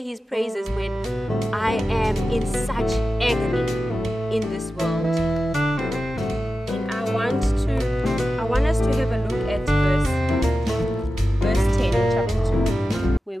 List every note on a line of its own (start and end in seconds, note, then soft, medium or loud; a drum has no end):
0.32 0.57 A3 medium
0.55 1.06 G3 medium
0.66 1.62 A1 medium
0.66 ride soft
1.02 1.26 B2 medium
1.02 1.29 B3 medium
1.02 hi-hat pedal soft
1.02 ride soft
1.27 1.58 A2 medium
1.27 1.40 D3 medium
1.27 1.40 G3 medium
1.27 1.62 A3 medium
1.27 1.41 C4 soft
1.27 1.41 F#4 medium
1.41 hi-hat pedal soft
1.41 ride soft
1.56 1.66 F#2 soft
1.56 1.68 F#3 soft
1.64 1.78 G#1 medium
1.64 2.52 G2 medium
1.64 1.78 G3 medium
1.64 2.53 G3 medium
1.64 1.78 C4 soft
1.64 1.78 F#4 medium
1.64 1.78 B4 medium
1.79 2.88 E1 medium
1.79 ride medium
2.03 snare soft
2.16 2.74 D3 soft
2.16 2.74 G3 soft
2.16 2.74 C4 soft
2.16 2.74 F#4 medium
2.16 hi-hat pedal soft
2.16 ride soft
2.41 ride soft
2.52 2.64 B2 medium
2.52 2.65 B3 medium
2.52 ride soft
2.75 3.28 A2 medium
2.75 2.90 F#3 medium
2.75 2.90 B3 medium
2.75 2.90 E4 soft
2.79 3.31 A3 medium
2.79 2.90 A4 medium
2.92 3.87 A1 medium
2.92 ride medium
3.27 3.50 C3 medium
3.27 3.86 E3 medium
3.27 3.86 A3 medium
3.27 3.52 C4 medium
3.27 3.87 D4 medium
3.27 3.87 G4 medium
3.27 hi-hat pedal soft
3.27 ride soft
3.50 3.91 B2 medium
3.50 3.92 B3 medium
3.67 hi-hat pedal medium
3.67 ride medium
3.90 4.04 G#1 medium
3.90 4.55 A2 medium
3.90 4.03 F#3 medium
3.90 4.55 A3 medium
3.90 4.03 B3 soft
3.90 4.03 E4 soft
3.90 4.03 A4 medium
4.05 5.00 A1 medium
4.05 ride soft
4.42 4.64 E3 soft
4.42 4.64 A3 soft
4.42 4.64 D4 soft
4.42 4.65 G4 medium
4.42 ride soft
4.77 5.00 E3 medium
4.77 5.02 E3 soft
4.77 5.02 A3 soft
4.77 5.02 D4 soft
4.77 5.02 E4 medium
4.77 5.02 A4 medium
4.77 hi-hat pedal soft
4.77 ride medium
5.01 5.50 E3 medium
5.01 5.51 E4 medium
5.01 muted upright bass stroke soft
5.17 6.13 E1 medium
5.17 ride medium
5.54 5.79 D3 medium
5.54 5.79 D4 medium
5.54 hi-hat pedal medium
5.54 ride soft
5.78 5.88 C3 medium
5.78 5.91 F#3 medium
5.78 5.91 B3 medium
5.78 5.88 C4 medium
5.78 5.91 E4 medium
5.78 5.91 A4 medium
5.78 ride soft
5.88 5.91 B2 medium
5.88 6.17 C3 medium
5.88 5.95 B3 medium
5.88 hi-hat pedal soft
5.88 ride soft
5.93 6.19 C4 medium
6.15 6.28 G1 medium
6.15 6.67 A2 medium
6.15 6.29 D3 soft
6.15 6.29 G3 soft
6.15 6.68 A3 medium
6.15 6.29 C4 soft
6.15 6.29 F#4 medium
6.15 snare soft
6.29 7.38 A1 medium
6.29 ride soft
6.67 7.24 G3 medium
6.67 7.25 C4 medium
6.67 7.25 F#4 soft
6.67 7.25 B4 medium
6.67 hi-hat pedal soft
6.67 ride soft
6.92 ride medium
7.05 7.30 A2 medium
7.05 7.31 A3 medium
7.05 hi-hat pedal medium
7.29 7.68 G2 medium
7.29 7.41 D3 medium
7.29 7.41 G3 soft
7.29 7.69 G3 medium
7.29 7.41 C4 medium
7.29 7.41 F#4 medium
7.29 ride soft
7.42 8.51 A1 medium
7.42 ride soft
7.66 7.80 A2 medium
7.66 7.82 A3 medium
7.79 8.05 B2 medium
7.79 8.08 B3 medium
7.79 hi-hat pedal soft
7.79 ride medium
8.03 8.15 C3 medium
8.03 8.16 E3 medium
8.03 8.16 A3 medium
8.03 8.18 C4 medium
8.03 8.16 D4 medium
8.03 8.16 G4 medium
8.03 snare soft
8.15 8.41 B2 medium
8.15 8.44 B3 medium
8.15 hi-hat pedal medium
8.15 ride medium
8.39 9.28 A2 medium
8.39 9.30 A3 medium
8.54 9.38 A1 medium
8.54 ride soft
8.79 8.91 E3 medium
8.79 8.91 A3 medium
8.79 8.91 D4 medium
8.79 8.92 G4 medium
8.92 hi-hat pedal soft
8.92 ride soft
9.28 9.64 B2 medium
9.28 9.52 F#3 soft
9.28 9.53 B3 soft
9.28 9.66 B3 medium
9.28 9.53 E4 soft
9.28 9.53 A4 soft
9.28 ride medium
9.42 9.54 B1 medium
9.54 9.66 F#1 medium
9.67 10.04 G1 medium
9.67 10.05 D3 medium
9.67 10.08 D4 medium
9.67 ride medium
10.04 10.41 E2 medium
10.04 10.41 C3 medium
10.04 10.42 C4 medium
10.04 hi-hat pedal medium
10.04 ride medium
10.28 10.41 C3 medium
10.28 10.41 F3 medium
10.28 10.41 A#3 medium
10.28 10.41 E4 medium
10.28 ride soft
10.41 10.78 D2 medium
10.41 10.64 A#2 medium
10.41 10.65 A#3 medium
10.41 hi-hat pedal medium
10.41 ride medium
10.66 11.01 A2 medium
10.66 11.03 A3 medium
10.66 snare medium
10.66 ride medium
10.79 11.16 A#1 medium
10.79 11.36 F3 medium
10.79 11.36 A#3 soft
10.79 11.36 E4 soft
10.79 11.36 A4 medium
11.04 kick medium
11.17 11.53 G1 medium
11.17 hi-hat pedal soft
11.17 ride medium
11.41 11.53 D3 medium
11.41 11.53 G3 medium
11.41 11.53 C4 medium
11.41 11.53 F4 medium
11.41 ride soft
11.53 11.91 A1 medium
11.53 11.88 G2 medium
11.53 11.90 G3 medium
11.53 hi-hat pedal medium
11.53 ride medium
11.68 snare soft
11.78 snare soft
11.78 ride soft
11.92 12.28 G1 medium
11.92 12.22 A#2 medium
11.92 12.23 A#3 loud
11.92 ride medium
12.24 12.30 G#2 medium
12.24 12.33 G#3 medium
12.28 12.65 F1 medium
12.28 12.69 A2 medium
12.28 12.70 A3 medium
12.28 hi-hat pedal soft
12.28 ride medium
12.52 12.65 C3 medium
12.52 12.65 F3 medium
12.52 12.65 A#3 medium
12.52 12.66 E4 medium
12.66 13.03 A1 medium
12.66 12.92 G2 medium
12.66 12.92 G3 medium
12.66 hi-hat pedal medium
12.66 ride medium
12.90 13.17 F2 medium
12.90 13.17 F3 medium
12.90 snare medium
12.90 ride medium
13.03 13.17 A#1 medium
13.03 13.17 D3 medium
13.03 13.17 G3 medium
13.03 13.17 C4 soft
13.03 13.17 F4 medium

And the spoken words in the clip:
his praises when I am in such agony in this world? And I want to I want us to have a look at verse verse 10 in chapter 2 where